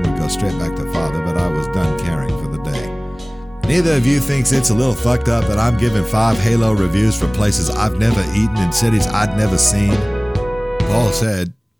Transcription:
0.00 0.95 F#4 soft
0.00 0.95 A#4 soft
0.00 0.95 C#5 medium
0.00 3.60 F#5 medium
0.00 3.60 A#5 medium
0.00 3.60 C#6 medium
0.04 1.13 F#1 medium
0.04 1.40 F#2 medium
0.04 3.59 C#3 medium
0.04 1.40 C#3 medium
0.04 1.41 F#3 medium
0.04 1.41 A#3 medium
0.04 1.40 C#4 medium
0.04 0.53 F#4 medium
0.04 1.39 F#4 medium
0.04 kick loud
0.04 closed hi-hat medium
0.50 3.20 A#4 loud
0.50 closed hi-hat medium
0.93 1.82 F#4 soft
0.93 1.82 A#4 soft
0.93 1.82 C#5 soft
0.93 cross-stick loud
0.93 closed hi-hat medium
1.39 3.15 F#1 medium
1.39 1.84 F#3 soft
1.39 1.84 A#3 soft
1.39 1.84 C#4 soft
1.39 1.84 F#4 soft
1.39 kick medium
1.39 closed hi-hat medium
1.84 2.74 F#2 medium
1.84 2.74 C#3 medium
1.84 2.73 F#3 medium
1.84 2.74 A#3 medium
1.84 2.74 C#4 medium
1.84 2.71 F#4 soft
1.84 2.75 F#4 medium
1.84 2.72 A#4 soft
1.84 2.72 C#5 medium
1.84 kick medium
1.84 closed hi-hat medium
2.29 kick medium
2.29 closed hi-hat medium
2.73 3.64 F#3 medium
2.73 3.64 A#3 medium
2.73 3.64 C#4 medium
2.73 3.60 F#4 soft
2.73 3.64 F#4 medium
2.73 3.61 A#4 soft
2.73 3.61 C#5 medium
2.73 cross-stick loud
2.73 closed hi-hat medium
3.18 3.60 E1 medium
3.18 closed hi-hat medium
3.63 4.27 F#1 loud
3.63 4.08 F#2 medium
3.63 4.09 C#3 medium
3.63 7.18 F#3 medium
3.63 4.09 F#3 medium
3.63 4.09 A#3 medium
3.63 4.09 C#4 medium
3.63 4.08 F#4 medium
3.63 7.18 A#4 medium
3.63 7.18 C#5 medium
3.63 7.18 F#5 medium
3.63 7.18 C#6 medium
3.63 kick loud
3.63 crash medium
4.07 5.42 A#3 soft
4.07 5.83 C#4 soft
4.07 5.43 C#4 soft
4.07 5.44 F#4 soft
4.07 closed hi-hat medium
4.11 5.43 F#3 soft
4.31 4.94 F#1 medium
4.53 6.29 F#4 medium
4.53 snare loud
4.53 closed hi-hat medium
4.98 5.84 C#2 medium
4.98 5.86 A#4 soft
4.98 closed hi-hat medium
5.42 6.32 F#2 medium
5.42 6.32 C#3 medium
5.42 6.32 F#3 medium
5.42 6.33 A#3 medium
5.42 6.33 C#4 medium
5.42 6.35 F#4 medium
5.42 7.18 C#5 medium
5.42 kick medium
5.42 closed hi-hat medium
5.87 6.73 F#1 medium
5.87 7.18 A#4 medium
5.87 closed hi-hat medium
6.31 7.22 F#3 medium
6.31 7.22 A#3 medium
6.31 7.23 C#4 medium
6.31 7.19 F#4 soft
6.31 7.23 F#4 medium
6.31 snare loud
6.31 closed hi-hat medium
6.76 7.19 A#1 medium
6.76 7.20 C#4 medium
6.76 closed hi-hat medium
7.21 7.85 B1 loud
7.21 7.67 B2 medium
7.21 7.67 F#3 medium
7.21 7.67 A3 medium
7.21 8.98 B3 medium
7.21 7.66 D#4 medium
7.21 7.65 F#4 loud
7.21 10.78 B4 medium
7.21 10.78 F#5 medium
7.21 10.78 D#6 medium
7.21 kick medium
7.21 closed hi-hat medium
7.66 9.01 A3 soft
7.66 9.01 D#4 soft
7.66 9.04 F#4 soft
7.66 8.53 F#4 medium
7.66 closed hi-hat medium
7.88 8.52 B1 loud
8.10 9.86 A4 medium
8.10 snare loud
8.10 closed hi-hat medium
8.55 9.42 F#1 medium
8.55 9.42 F#4 soft
8.55 8.76 A5 medium
8.55 closed hi-hat medium
8.76 8.98 G#5 medium
8.99 10.80 B2 medium
8.99 10.81 F#3 medium
8.99 10.81 A3 medium
8.99 10.75 B3 medium
8.99 9.21 F#5 medium
8.99 kick medium
8.99 closed hi-hat medium
9.04 10.81 D#4 medium
9.04 10.83 F#4 medium
9.21 9.64 E5 medium
9.43 10.31 B1 medium
9.43 10.33 F#4 medium
9.43 closed hi-hat medium
9.66 9.88 D#5 medium
9.89 10.77 A3 medium
9.89 10.11 C#5 medium
9.89 snare loud
9.89 closed hi-hat medium
9.93 10.38 G#4 medium
10.12 10.76 B4 medium
10.35 10.77 D#1 medium
10.35 10.79 F#4 medium
10.35 11.25 B4 loud
10.35 kick medium
10.35 closed hi-hat medium
10.80 11.25 E1 loud
10.80 11.25 E3 medium
10.80 11.25 G#3 medium
10.80 11.25 B3 medium
10.80 11.25 E4 medium
10.80 11.25 B4 medium
10.80 11.25 F#5 medium
10.80 11.25 G#5 medium
10.80 11.25 E6 medium
10.80 kick loud
10.80 crash loud
10.84 11.25 F#4 medium

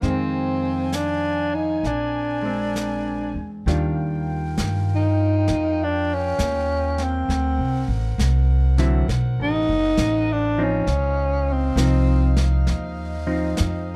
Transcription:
0.00 1.80 F2 medium
0.00 1.82 D#3 soft
0.00 0.97 C4 medium
0.00 brush sweep soft
0.00 snare soft
0.04 1.85 G#3 soft
0.04 1.83 C5 medium
0.04 1.83 F5 soft
0.04 3.50 G#5 medium
0.10 1.88 C4 soft
0.92 1.56 D4 medium
0.92 snare soft
0.92 hi-hat pedal soft
1.55 1.88 D#4 medium
1.83 3.31 A#1 medium
1.83 3.50 C4 medium
1.83 3.37 D4 medium
1.83 3.50 A#4 soft
1.83 3.50 D5 medium
1.83 brush sweep soft
1.83 snare soft
2.42 3.66 G#3 soft
2.42 3.67 C4 soft
2.48 3.67 D4 soft
2.76 snare soft
2.76 hi-hat pedal soft
3.34 3.64 E2 soft
3.66 4.55 D#2 medium
3.66 5.05 D#3 soft
3.66 5.06 G3 soft
3.66 5.06 D4 soft
3.66 7.25 F4 medium
3.66 5.06 F4 soft
3.66 10.70 A#4 medium
3.66 7.25 F5 medium
3.66 7.25 G5 medium
3.66 brush sweep soft
3.66 snare soft
4.58 5.46 G2 medium
4.58 snare medium
4.58 hi-hat pedal medium
4.95 5.85 D#4 medium
5.48 6.36 F2 medium
5.48 brush sweep soft
5.48 snare soft
5.84 6.15 D4 medium
6.14 7.05 C#4 medium
6.39 7.26 D#2 medium
6.39 snare soft
6.39 hi-hat pedal medium
6.98 snare soft
7.03 7.91 C4 medium
7.28 7.60 D2 medium
7.28 13.95 C5 medium
7.28 10.70 F#5 medium
7.28 brush sweep soft
7.28 snare soft
7.58 7.87 C2 medium
7.88 8.16 A1 medium
8.18 9.06 C2 medium
8.18 snare soft
8.18 hi-hat pedal soft
8.78 9.06 D3 medium
8.78 9.06 F#3 medium
8.78 9.06 C4 medium
8.78 9.06 E4 medium
8.78 snare soft
9.08 9.39 B1 medium
9.08 brush sweep soft
9.08 snare soft
9.39 9.68 A1 medium
9.39 10.34 D#4 medium
9.69 9.96 F#1 medium
9.97 10.85 A1 medium
9.97 snare medium
9.97 hi-hat pedal medium
10.32 10.65 D4 medium
10.58 10.85 F3 medium
10.58 10.86 C4 medium
10.58 10.86 D#4 medium
10.63 11.54 C#4 medium
10.87 11.75 C#2 medium
10.87 13.95 D#4 medium
10.87 12.66 D#5 medium
10.87 13.95 F5 medium
10.87 brush sweep soft
10.87 snare soft
11.52 12.40 C4 medium
11.76 12.64 C2 medium
11.76 13.15 F3 medium
11.76 13.15 C4 soft
11.76 13.16 D#4 medium
11.76 snare medium
11.76 hi-hat pedal medium
12.36 snare soft
12.67 13.56 D#2 medium
12.67 13.95 D#5 medium
12.67 brush sweep soft
12.67 snare soft
13.27 13.95 F3 medium
13.27 13.95 C4 medium
13.27 13.95 D#4 medium
13.57 13.95 F2 medium
13.57 snare medium
13.57 hi-hat pedal soft

